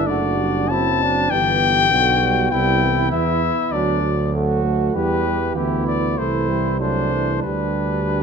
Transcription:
Already playing: D4 E4
0.07 F#1 A3 D4 F#4 D5
0.38 G3
0.69 F#3 C4 E4 A5
1.03 D4
1.30 G1 E3 B3 G4 G5
1.91 B1 D3 B3 F#4
2.22 G3
2.51 C2 G3 E4 G5
2.83 E3
3.12 E2 E5
3.72 D2 F#3 D4 D5
4.03 F#3
4.33 A3 F#4
4.64 A3
4.94 E2 E3 G3 G4 B4
5.26 G3
5.55 D2 B3 E4 G4
5.87 D5
6.18 C2 E3 A3 E4 C5
6.49 G3
6.79 F#3 A3 D4 C5
7.12 E3
7.42 D2 G3 D4 B4

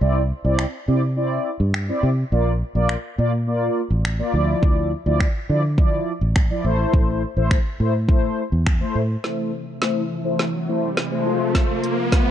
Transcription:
0.01 C2 C4 E4 D5
0.44 C2 C4 E4 D5
0.59 finger snap
0.88 C3 C4 E4 D5
1.16 C4 E4 D5
1.60 G2
1.74 finger snap
1.89 C4 E4 D5
2.03 C3
2.32 A#1 A#3 F4 D5
2.75 A#1 A#3 F4 D5
2.89 finger snap
3.18 A#2 A#3 F4 D5
3.47 A#3 F4 D5
3.90 A1
4.05 finger snap
4.19 A#3 F4 D5
4.33 D2 F3 E4 D5
4.63 D2, kick
5.06 D2 F3 E4 D5
5.20 finger snap, kick
5.49 D3 F3 E4 D5
5.78 F3 E4 D5, kick
6.21 A1
6.36 finger snap, kick
6.50 F3 E4 D5
6.64 A1 A3 E4 C5
6.94 A1, kick
7.36 A1 A3 E4 C5
7.51 finger snap, kick
7.80 A2 A3 E4 C5
8.09 A3 E4 C5, kick
8.52 E2
8.67 finger snap, kick
8.80 A3 E4 C5
8.95 A2
9.24 C3 E3 A3 E4 C5, snare, riser
9.81 A3 E4 C5, snare
10.24 A3 E4 C5
10.39 snare
10.68 A3 E4 C5
10.97 snare
11.11 A3 E4 C5
11.25 F3 A3 F4 C5
11.55 kick, snare, closed hi-hat
11.84 closed hi-hat
12.12 A3 F4 C5, kick, snare, closed hi-hat

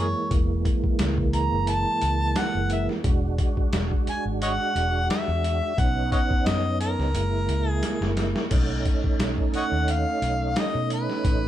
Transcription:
Already playing: F#2 E3 G#3 A#3
0.00 C#5
0.31 E1, kick, closed hi-hat
0.65 kick, closed hi-hat
0.84 muted fingered electric bass stroke, kick
0.99 C#2, snare, closed hi-hat
1.18 kick
1.33 A#5, closed hi-hat
1.52 F#1
1.67 A5, closed hi-hat
2.01 C#2, closed hi-hat
2.36 F#5, muted fingered electric bass stroke, snare, closed hi-hat
2.55 F#1
2.70 E5, closed hi-hat
2.89 snare
3.03 E1 G#3 D4 F#4, kick, closed hi-hat
3.38 kick, closed hi-hat
3.57 kick
3.73 E1, snare, closed hi-hat
3.91 kick
4.07 G#5, muted fingered electric bass stroke, closed hi-hat
4.25 G#1
4.42 C#5 D#5 F#5, closed hi-hat
4.75 E1, closed hi-hat
5.10 E5, snare, closed hi-hat
5.28 E2
5.44 closed hi-hat
5.77 B1 B3 C#4 D#4 F#5, kick, closed hi-hat
6.12 C#5 D#5 F#5, kick, closed hi-hat
6.31 muted fingered electric bass stroke, kick
6.46 F#2 D#5, snare, closed hi-hat
6.81 A#4, closed hi-hat
6.99 C#2, snare
7.13 F#1 G#3 A#3 E4, closed hi-hat
7.48 C#2, closed hi-hat
7.70 G#4
7.83 snare, closed hi-hat
8.01 F#1, snare
8.17 snare, closed hi-hat
8.36 snare
8.50 B1 A3 C#4 D#4, kick, closed hi-hat, crash
8.85 kick, closed hi-hat
9.04 kick
9.19 B1, snare, closed hi-hat
9.38 kick
9.54 C#5 D#5 F#5, muted fingered electric bass stroke, closed hi-hat
9.72 D#2
9.88 F5, closed hi-hat
10.22 B1, closed hi-hat
10.56 D#5, snare, closed hi-hat
10.75 B2
10.90 B4, closed hi-hat
11.10 snare
11.25 A1, kick, closed hi-hat

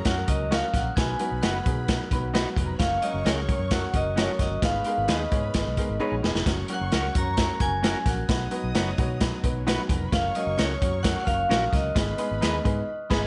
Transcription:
Already playing: A#4 A#5
0.05 F#2 F#3 A#3 C#4 F#4 A#4 F#5 F#6, kick, snare, closed hi-hat
0.27 C#2 F#3 A#3 C#4 F#4 A#4 D#5 D#6, kick, closed hi-hat
0.51 F#3 A#3 C#4 F#4 A#4 F5 F6, snare, closed hi-hat
0.73 A#1 F#3 A#3 C#4 F#4 A#4 F#5 F#6, kick, snare, closed hi-hat
0.96 B1 F#3 B3 D#4 F#4 B4 G#5 B5 G#6, kick, snare, closed hi-hat
1.19 F#3 B3 D#4 F#4 B4, closed hi-hat
1.32 B1
1.41 F#1 F#3 B3 D#4 F#4 B4 F#5 F#6, snare, closed hi-hat
1.66 B2 F#3 B3 D#4 F#4 G#4, kick, closed hi-hat
1.88 F#3 B3 D#4 F#4 A#4, kick, snare, closed hi-hat
2.11 B1 F#3 B3 D#4 F#4 B4, kick, closed hi-hat
2.34 F#3 B3 D#4 F#4 B4 D#5, snare, closed hi-hat
2.42 F4 F5
2.48 F#4 F#5
2.56 F1 F#3 B3 D#4 F#4 G#4 B4 G#5, kick, closed hi-hat
2.63 A#4 A#5
2.71 B4 B5
2.79 F#1 F#3 A#3 C#4 F#4 A#4 C#5 F5 C#6 F6, kick, snare, closed hi-hat
3.02 F#3 A#3 C#4 F#4 A#4 D#5 D#6, closed hi-hat
3.14 F#1
3.25 C#2 F#3 A#3 C#4 F#4 G#4 A#4 C#5 C#6, snare, closed hi-hat
3.48 F#3 A#3 C#4 F#4 C#5, kick, closed hi-hat
3.59 F#2
3.70 F#3 A#3 C#4 F#4 A#4 F#5 F#6, kick, snare, closed hi-hat
3.94 F#1 F#3 A#3 C#4 F#4 A#4 D#5 D#6, kick, closed hi-hat
4.16 F#3 A#3 C#4 F#4 A#4 C#5 C#6, snare, closed hi-hat
4.39 G1 F#3 A#3 C#4 F#4 A#4 D#5 D#6, kick, snare, closed hi-hat
4.62 G#1 G#3 B3 D#4 G#4 B4 F5 B5 F6, kick, snare, closed hi-hat
4.84 G#3 B3 D#4 G#4 A#4, closed hi-hat
4.98 G#1
5.08 D#2 G#3 B3 D#4 G#4 B4 D#5 D#6, snare, closed hi-hat
5.31 G#2 G#3 B3 D#4 G#4 C#5, kick, closed hi-hat
5.54 G#1 G#3 B3 D#4 G#4 B4, kick, snare, closed hi-hat
5.67 B1
5.77 G#3 B3 D#4 G#4 A#4, kick, closed hi-hat
5.89 G#1
6.00 G#3 B3 D#4 G#4 B4 C#5
6.12 A#1
6.16 F#4 F#5
6.23 E1 G#3 B3 D#4 G#4 B4 G#5, snare
6.30 A#4 A#5
6.35 F1 B4 B5, snare
6.46 F#1 F#3 A#3 C#4 F#4 A#4 C#5 C#6, kick, snare, closed hi-hat
6.68 F#3 A#3 C#4 F#4 A#4, closed hi-hat
6.73 F#5 F#6
6.81 F#1
6.92 C#2 F#3 A#3 C#4 F#4 A#4, snare, closed hi-hat
7.15 F#2 F#3 A#3 C#4 F#4 A#4 A#5 A#6, kick, closed hi-hat
7.37 F#3 A#3 C#4 F#4 A#4, kick, snare, closed hi-hat
7.60 F#1 F#3 A#3 C#4 F#4 A#4 G#5 G#6, kick, closed hi-hat
7.82 F#3 A#3 C#4 F#4 A#4, snare, closed hi-hat
8.06 A#1 F#3 A#3 C#4 F#4 A#4 F#5 F#6, kick, snare, closed hi-hat
8.28 B1 F#3 B3 D#4 F#4 B4 D#5 D#6, kick, snare, closed hi-hat
8.51 F#3 B3 D#4 F#4 B4, closed hi-hat
8.64 B1
8.74 F#1 F#3 B3 D#4 F#4 B4 C#5, snare, closed hi-hat
8.98 B2 F#3 B3 D#4 F#4 C#5, kick, closed hi-hat
9.21 F#3 B3 D#4 F#4 B4, kick, snare, closed hi-hat
9.44 B1 F#3 B3 D#4 F#4 B4, kick, closed hi-hat
9.58 C#4 C#5
9.66 F#3 B3 D#4 F#4 B4 D#5, snare, closed hi-hat
9.73 F4 F5
9.81 F#4 F#5
9.87 F1 F#3 B3 D#4 F#4 G#4 B4 G#5, kick, closed hi-hat
9.95 A#4 A#5
10.04 B4 B5
10.12 F#1 F#3 A#3 C#4 F#4 A#4 C#5 F5 C#6 F6, kick, snare, closed hi-hat
10.35 F#3 A#3 C#4 F#4 A#4 D#5 D#6, closed hi-hat
10.47 F#1
10.57 C#2 F#3 A#3 C#4 F#4 A#4 C#5 C#6, snare, closed hi-hat
10.81 F#2 F#3 A#3 C#4 F#4 A#4, kick, closed hi-hat
11.03 F#3 A#3 C#4 F#4 A#4 F#5 F#6, kick, snare, closed hi-hat
11.20 F#5 F#6
11.25 F#1 F#3 A#3 C#4 F#4 A#4 F5 F6, kick, closed hi-hat
11.49 A#1 F#3 A#3 C#4 F#4 A#4, snare, closed hi-hat
11.70 C#2 F#3 A#3 C#4 F#4 A#4 D#5 D#6, kick, closed hi-hat
11.74 snare
11.95 G#1 G#3 B3 D#4 G#4 B4 B5, kick, snare, closed hi-hat
12.18 G#3 B3 D#4 G#4 B4, closed hi-hat
12.31 G#1
12.41 D#2 G#3 B3 D#4 G#4 B4, snare, closed hi-hat
12.64 G#2 G#3 B3 D#4 G#4 B4, kick, closed hi-hat
13.10 G#1 G#3 B3 D#4 G#4 B4 B5, kick, snare, crash

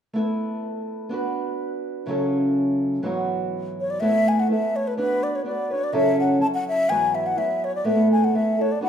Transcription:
0.13 A3 B3 E4 A4 B4
1.09 B3 D4 F#4
1.14 B4
2.06 F#2 C#3 F#3 C#4 E4
2.10 A4
3.02 G#2 E3 F#3 B3 E4 F#4
3.81 C#5
3.90 D5
4.00 A2 A3 B3 E4 A4 E5
4.28 G#5
4.40 F#5
4.49 A3 B3 E4 A4 E5
4.76 C#5
4.88 B4
4.97 B3 D4 F#4 B4
5.23 D5
5.35 C#5
5.44 B3 D4 F#4 B4 D5
5.70 D4 F#4 B4 C#5
5.84 D5
5.92 F#2 C#3 F#3 C#4 E4 A4 E5
6.20 F#5
6.40 F#3 C#4 E4 A4 A5
6.55 F#5
6.68 E5
6.89 G#2 E3 F#3 B3 E4 F#4 G#5
7.15 E5
7.26 F#5
7.36 F#3 B3 E4 F#4 E5
7.64 C#5
7.75 D5
7.84 A2 A3 B3 E4 A4 E5
8.12 G#5
8.24 F#5
8.33 A3 B3 E4 A4 E5
8.58 B3 E4 A4 C#5
8.72 D5
8.81 B3 D4 F#4 B4 F#5

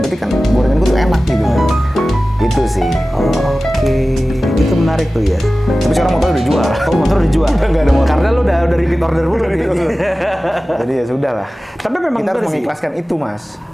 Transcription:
Already playing: D#2
0.04 hi-hat pedal, ride
0.30 G1 F#3 A3 C4 D#4, ride
0.44 G#1, kick, ride
0.85 F#3 A3 C4 F#4, hi-hat pedal, ride
1.12 C2, ride
1.27 C#2 E5, kick, ride
1.44 G#5
1.55 E3 G#3 B3 D#4 B5
1.69 D#6, hi-hat pedal, ride
1.95 E3 G#3 B3 F#4 C#6, muted upright bass stroke, ride
2.09 G#1, kick, ride
2.13 B5
2.39 A5
2.51 G#5, hi-hat pedal, ride
2.81 F#5
2.91 E1 E5, kick, ride
3.19 E3 G#3 B3 D#4 G#4
3.33 C#5, hi-hat pedal, ride
3.61 E5, ride
3.74 E1, kick, ride
3.78 D#5
4.16 floor tom, hi-hat pedal
4.30 floor tom
4.42 A2 E3 G#3 B3 C#4, muted upright bass stroke, floor tom
4.56 A1 E3 G#3 B3 C#4, kick, crash
4.99 hi-hat pedal, ride
5.26 D#2, ride
5.39 G#1, kick, ride
5.43 G#4
5.67 F#3 G#3 C4 D#4 C5
5.81 D#5, hi-hat pedal, ride
5.97 F#5
6.08 E5, ride
6.22 D#2 F#5, kick, ride
6.36 snare
6.50 F#3 A3 C#4 D#4 A4, snare
6.63 C#5, hi-hat pedal, ride
6.76 C#2
6.91 G1 F#3 G#3 C4 F#4 G#5, ride
7.05 G#1, kick, ride
7.47 hi-hat pedal, ride
7.81 C#3 B3
7.88 C#2 D#4 G#5, kick, crash
7.93 E4
8.16 cymbal swell

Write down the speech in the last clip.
Berarti kan gorengan gua tuh enak gitu kan. Itu sih. Oh, oke. Itu menarik tuh ya. Tapi sekarang motor udah dijual. Oh, motor dijual. Udah nggak ada motor. Karena lu udah udah repeat order mulu nih. Jadi ya sudah lah. Tapi memang kita harus mengikhlaskan itu, Mas.